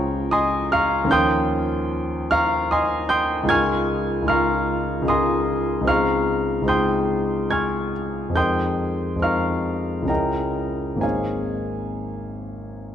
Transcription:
Already playing: C#2 G#3 C#4 F4 C5 C#5 G5 A#5 C#6
0.31 D#5 G#5 C6 D#6
0.72 F5 A#5 C#6 F6
1.04 D#2 F3 C#4
1.10 F4 A#4 G5 C6 D#6 G6
2.31 F5 A#5 C#6 F6
2.71 D#5 G#5 C6 D#6
3.09 G5 C6 D#6 G6
3.43 C#2 G#3 D#4
3.48 F4 A#4 G#5 C#6 F6 G#6
4.22 C#2 G#3 D#4
4.26 F4 A#4 F5 A#5 C#6 F6
5.02 C#2 G#3 D#4
5.06 F4 A#4 D#5 G#5 C6 D#6
5.81 C#2 G#3 C4
5.86 D#4 G#4 F5 A#5 C#6 F6
6.62 C#2 G#3 C4
6.67 D#4 G#4 G5 C6 D#6 G6
7.51 G#5 C#6 F6 G#6
8.29 F2 G#3 C4
8.34 D#4 A#4 G5 C6 D#6 G6
9.16 F2 G#3 C4
9.21 D#4 A#4 F5 A#5 C#6 F6
10.02 C#2 G#3 C#4
10.07 E4 G#4 A#4 D#5 G5 A#5
10.96 G#1 A#3 C4
11.00 D#4 G#4 C#5 F5 G#5

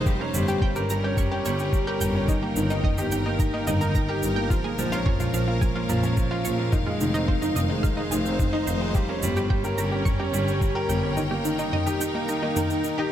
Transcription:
Already playing: D#4 C5 F5
0.06 G3 G4, kick, shaker
0.20 C#4 A#4
0.34 G1 G3, mid tom, shaker
0.48 G4, shaker
0.62 G3 G5, kick
0.76 G1 C#4 G4 A#4, shaker
0.90 G1 G3 A#4 A#5, shaker
1.04 C#4 G4 G5
1.17 G3 C#6, kick, mid tom, shaker
1.32 C#4 G4
1.45 G1 G3 C#5, shaker
1.59 G4, shaker
1.73 G3, kick, shaker
1.87 G4 A#4
2.01 G1 G3 G5, mid tom, shaker
2.15 C#4
2.28 D#3 D#4, kick, shaker
2.43 A#3 G4
2.56 G1 D#3, shaker
2.70 D#4, shaker
2.84 D#3 D#5, kick, mid tom
2.97 G1 D#4 G4, shaker
3.11 G1 D#3 G5, shaker
3.26 A#3 D#4
3.39 D#3 A#5, kick, shaker
3.54 A#3 D#4
3.67 G1 D#3 D#4, mid tom, shaker
3.81 D#4 A#4, shaker
3.95 D#3 A#5, kick, shaker
4.09 G4 A#4
4.23 G1 D#3, shaker
4.36 A#3 G5
4.50 F3 G#3 F4, kick, shaker
4.64 A#3 G#4
4.78 A#1 F3 F5, shaker
4.92 C#4 F4, shaker
5.06 F3 C#5, kick, mid tom
5.20 A#1 C#4 F4, shaker
5.34 A#1 F3 F5, shaker
5.48 A#3 F4
5.61 F3 G#5, kick, shaker
5.75 A#3 F4
5.89 A#1 F3 A#4, mid tom, shaker
6.03 C#4, shaker
6.17 F3, kick, shaker
6.31 F4
6.45 A#1 F3 C#5, shaker
6.59 A#3
6.72 D#3 D#4, kick, mid tom, shaker
6.87 G#3 F4
7.01 F1 D#3, shaker
7.14 C4 D#4, shaker
7.19 D#4
7.28 D#3 C5, kick
7.42 F1 D#4, shaker
7.56 F1 D#3 D#5, mid tom, shaker
7.68 G#3 D#4 C5
7.83 D#3 F5, kick, shaker
7.97 G#3 D#4
8.11 F1 D#3 G#4, shaker
8.26 C4, shaker
8.39 D#3, kick, mid tom, shaker
8.53 D#4
8.67 F1 D#3 C5, shaker
8.81 G#3
8.95 G3 G4, kick, shaker
9.09 C#4 A#4
9.23 G1 G3, mid tom, shaker
9.37 C#4 G4, shaker
9.50 G3 G5, kick
9.56 G5
9.64 G1 G4 A#4, shaker
9.78 G1 G3 A#5, shaker
9.83 A#4
9.92 C#4 G4
10.05 G3 C#6, kick, mid tom, shaker
10.20 C#4 G4
10.33 G1 G3 C#5, shaker
10.47 G4, shaker
10.61 G3, kick, shaker
10.75 G4 A#4
10.89 G1 G3 G5, mid tom, shaker
11.03 C#4
11.17 D#3 D#4, shaker
11.31 A#3 D#4 G4
11.45 D#3, shaker
11.58 D#4, shaker
11.72 D#3 D#5, mid tom
11.86 D#4 G4, shaker
12.00 D#3 G5, shaker
12.14 A#3 D#4
12.28 D#3 A#5, shaker
12.42 A#3 D#4
12.56 D#3 A#4, mid tom, shaker
12.70 D#4, shaker
12.84 D#3, shaker
12.98 D#4 G4

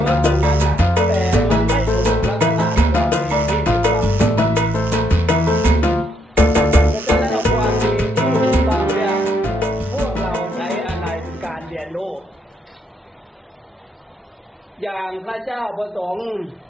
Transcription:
Already playing: D2
0.06 F3 F4 F5, cowbell, high conga, short guiro, maracas
0.24 F3 F4 F5, cowbell, low agogo, long guiro, maracas
0.42 A3 A4 D5, high conga, low agogo, claves, maracas
0.60 cowbell, high conga, low timbale, low agogo, short guiro, maracas
0.78 F2 F3 F4 F5, cowbell, high conga, short guiro, maracas
0.96 A3 A4 D5, cowbell, high conga, low agogo, long guiro, claves, maracas
1.14 high conga, low agogo, maracas
1.32 A1 A3 A4 D5, cowbell, low timbale, short guiro, maracas
1.50 E3 E4 E5, cowbell, high conga, low agogo, short guiro, maracas
1.69 cowbell, low agogo, long guiro, claves, maracas
1.87 A3 A4 C5, high conga, maracas
2.05 A3 A4 C5, cowbell, high conga, low timbale, low agogo, short guiro, maracas
2.22 A2, cowbell, high conga, short guiro, maracas
2.41 E3 E4 E5, cowbell, high conga, low conga, low agogo, long guiro, claves, maracas
2.58 A3 A4 C5, high conga, low conga, low agogo, maracas
2.76 D2, cowbell, high conga, low timbale, low agogo, short guiro, claves, maracas
2.94 F3 F4 F5, cowbell, high conga, short guiro, maracas
3.12 F3 F4 F5, cowbell, low agogo, long guiro, maracas
3.29 A3 A4 D5, high conga, low agogo, claves, maracas
3.48 cowbell, high conga, low timbale, low agogo, short guiro, maracas
3.66 A1 F3 F4 F5, cowbell, high conga, short guiro, maracas
3.83 A3 A4 D5, cowbell, high conga, low agogo, long guiro, claves, maracas
4.02 G1, high conga, low agogo, maracas
4.19 A1 A3 A4 D5, cowbell, high conga, low timbale, short guiro, maracas
4.37 E3 E4 E5, cowbell, high conga, low agogo, short guiro, maracas
4.56 cowbell, low agogo, long guiro, claves, maracas
4.74 A3 A4 C5, high conga, maracas
4.92 A3 A4 C5, cowbell, high conga, low timbale, low agogo, short guiro, maracas
5.10 E2, cowbell, high conga, short guiro, maracas
5.28 E3 E4 E5, cowbell, high conga, low conga, low agogo, long guiro, claves, maracas
5.47 A3 A4 C5, high conga, low conga, low agogo, maracas
5.64 D2, cowbell, high conga, low timbale, low agogo, short guiro, claves, maracas
5.83 F3 F4 F5, cowbell, high conga, short guiro, maracas
6.37 D2 F4 A4 D5, cowbell, high conga, high timbale, long guiro, claves, maracas
6.55 D2 F4 A4 D5, cowbell, high conga, high timbale, long guiro, claves, maracas
6.73 D2 F4 A4 D5, cowbell, high conga, high timbale, long guiro, claves, maracas
7.08 D2 F4 A4 D5, cowbell, high conga, high timbale, long guiro, claves, maracas
7.28 A2 A3
7.44 A1 B2 B3, cowbell, high conga, low agogo, long guiro, claves, maracas
7.63 A3 A4 C5, high conga, maracas
7.80 A3 A4 C5, cowbell, high conga, low timbale, low agogo, short guiro, maracas
7.98 A2, cowbell, high conga, short guiro, maracas
8.16 E3 C4 E4 E5, cowbell, high conga, low conga, low agogo, long guiro, claves, maracas
8.21 C3
8.34 A3 C4 A4 C5, high conga, low conga, low agogo, maracas
8.39 C3
8.52 D2, cowbell, high conga, low timbale, low agogo, short guiro, claves, maracas
8.71 G2 F3 G3 F4 F5, cowbell, high conga, short guiro, maracas
8.89 F3 F4 F5, cowbell, high conga, low agogo, long guiro, maracas
9.07 A3 A4 D5, high conga, low agogo, claves, maracas
9.25 cowbell, high conga, low timbale, low agogo, short guiro, maracas
9.43 A1 A2 F3 A3 F4 F5, cowbell, high conga, short guiro, maracas
9.61 A3 A4 D5, cowbell, high conga, low agogo, long guiro, claves, maracas
9.80 G1, high conga, low agogo, maracas
9.98 A1 A3 A4 D5, cowbell, high conga, low timbale, short guiro, maracas
10.15 A2 E3 A3 E4 E5, cowbell, high conga, low agogo, short guiro, maracas
10.34 cowbell, high conga, low agogo, long guiro, claves, maracas
10.51 B2 A3 B3 A4 C5, high conga, maracas
10.69 A3 A4 C5, cowbell, high conga, low timbale, low agogo, short guiro, maracas
10.87 E2 A2 A3, cowbell, high conga, short guiro, maracas
11.05 E3 E4 E5, cowbell, high conga, low conga, low agogo, long guiro, claves, maracas
11.22 C3 A3 C4 A4 C5, high conga, low conga, low agogo, maracas
11.42 D2, cowbell, high conga, low timbale, low agogo, short guiro, claves, maracas
11.60 B2 F3 B3 F4 F5, cowbell, high conga, short guiro, maracas
11.78 A2 F3 A3 F4 F5, cowbell, high conga, low agogo, long guiro, maracas
11.96 A3 A4 D5, high conga, low agogo, claves, maracas
12.14 cowbell, high conga, low timbale, low agogo, short guiro, maracas
12.32 D2 F3 F4 F5, cowbell, high conga, short guiro, maracas
12.50 A3 A4 D5, cowbell, high conga, low agogo, long guiro, claves, maracas
12.69 C2, high bongo, high conga, high timbale, low agogo, maracas
12.86 D2 A3 A4 D5, cowbell, high conga, short guiro, maracas
13.05 F3 F4 F5, cowbell, low bongo, high conga, low timbale, low agogo, short guiro

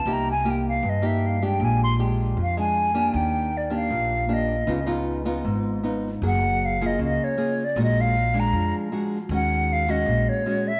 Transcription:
Already playing: A5
0.06 C2 C3 A#3 D#4 G4
0.13 A#5
0.31 G#5
0.45 A#3 D#4 G4
0.51 G5
0.69 F5
0.83 G2
0.89 D#5
1.02 A#3 D#4 G4
1.06 E5
1.26 F5
1.42 G#3 D4 G4 G5
1.60 A#1 A#2
1.64 G#5
1.84 C6
1.99 G#3 D4 G4
2.37 F2
2.43 F5
2.57 G#3 D4 G#5
2.94 A#3 D4 G4
3.13 D#2 D#3 G5
3.57 D5
3.70 A#3 D4 G4
3.77 F5
3.90 A#1 A#2
4.29 A#3 D4 G4
4.33 D#5
4.67 C#2 C#3 B3 D#4 F4
4.86 B3 D#4 F4
5.25 B3 D#4 F4
5.45 G#1 G#2
5.83 B3 D#4 F4
6.22 F#1 F#3 A#3 G#4
6.27 F#5
6.65 F5
6.81 A#3 F4 G#4
6.86 D#5
6.99 C#2 C#3
7.04 D#5
7.24 C#5
7.37 A#3 F4 G#4
7.64 D5
7.76 A#1 A#2 G#3 D4 F#4
7.83 D#5
8.01 F5
8.34 G#3 D4
8.40 A#5
8.53 F2 F3
8.92 G#3 D4 F#4
9.29 D#2 D#3 G#3 C#4 F#4
9.35 F#5
9.73 F5
9.88 G#3 C#4 F#4 D#5
10.06 A#1 A#2
10.29 C#5
10.46 G#3 C#4 F#4
10.68 E5

